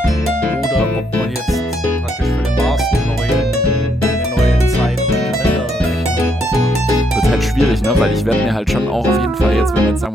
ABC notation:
X:1
M:4/4
L:1/16
Q:"Swing" 1/4=167
K:A
V:1 name="Steel-string acoustic guitar"
d2 =f4 e2 z6 g2 | e2 g4 f2 z2 d2 e2 =g2 | g2 e2 =c2 ^c4 z2 e2 d2 | ^d2 F2 A2 c2 d2 e2 =d2 ^d2 |
e2 f2 g2 a2 g2 a2 g2 =g2 | f6 c2 ^B2 z6 | [K:Db] z16 |]
V:2 name="Alto flute"
z16 | z16 | z16 | z16 |
z16 | z16 | [K:Db] z4 G2 _F2 (3=F2 G2 F2 E2 F2 |]
V:3 name="Steel-string acoustic guitar"
[D,=F,A,E]2 z2 [D,F,A,E] z3 [D,F,A,E]2 z2 [D,F,A,E] z3 | [E,B,DG]2 z2 [E,B,DG] z3 [E,B,DG]2 z2 [E,B,DG] z3 | [C,E,A,CG]2 z2 [C,E,A,CG] z3 [C,E,A,CG]2 z2 [C,E,A,CG] z3 | [B,,F,A,^DF]2 z2 [B,,F,A,DF] z3 [B,,F,A,DF]2 z2 [B,,F,A,DF] z3 |
[E,B,DG]2 z2 [E,B,DG] z3 [E,B,DG]2 z2 [E,B,DG] z3 | [C,E,A,CG]2 z2 [C,E,A,CG] z3 [^D,F,^B,^DG]2 z2 [D,F,B,DG] z3 | [K:Db] [D,A,CFA]2 z2 [D,A,CFA] z3 [D,A,CFA]2 z2 [D,A,CFA] z3 |]
V:4 name="Upright bass" clef=bass
D,,8 A,,,8 | E,,8 B,,,8 | A,,,8 E,,,8 | B,,,4 B,,,4 C,,4 ^D,,4 |
E,,8 B,,,8 | A,,,8 G,,,8 | [K:Db] D,,8 C,,4 D,,4 |]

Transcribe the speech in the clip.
oder ob man jetzt praktisch für den Mars einen neuen, eine neue Zeit- und Kalenderrechnung aufmacht. Wird halt schwierig, also, ne? Weil ich werde mir halt schon auch auf jeden Fall jetzt, wenn wir jetzt sagen